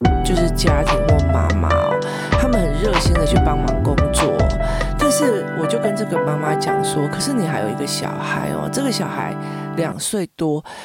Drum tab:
HH |x--x--x-x-xx--x-|x--x--x-x--x---x|x--x--x-x-xx--x-|----------------|
CP |--------x-------|------x-----x---|--------x-------|----------------|
SD |------r-------r-|------r-------r-|------r-------r-|----------------|
BD |o-----o---o-----|------o------o--|o-----o---o-----|----------------|

HH |----------------|----------------|
CP |----------------|----------------|
SD |----------------|----------------|
BD |----------------|----------------|